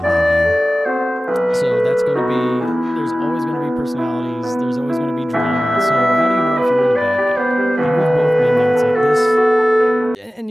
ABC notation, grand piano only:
X:1
M:6/8
L:1/16
Q:3/8=48
K:Em
V:1 name="Grand piano"
A,,,2 A,2 [CF]2 B,,,2 A,2 [B,^D]2 | E,,2 B,,2 B,2 E2 B,2 E2 | [E,,,E,,] B,, G, B, E G B G B G B, G, | [^D,,,^D,,] ^D, A, B, F A F B, F A B, A, |]